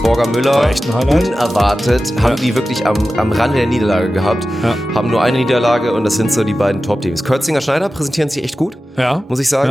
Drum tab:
HH |x-x-x-x-x-x---x-x-x-x-x-x---xxxx|x-x-x-x-x-x---x-x-x-x-x-x---xxxx|--------------------------------|--------------------------------|
SD |----------------o---------------|----o-----------o---------------|--------------------------------|--------------------------------|
BD |o-----------o-------o-o---------|o-----o-----o---------------o---|--------------------------------|--------------------------------|

HH |--------------------------------|--------------------------------|
SD |--------------------------------|--------------------------------|
BD |--------------------------------|--------------------------------|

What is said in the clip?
Borger Müller. Highlight. Unerwartet haben Ja. die wirklich am, am Rande der Niederlage gehabt. Ja. Haben nur eine Niederlage und das sind so die beiden Top-Teams. Kürzinger Schneider präsentieren sich echt gut. Ja. Muss ich sagen.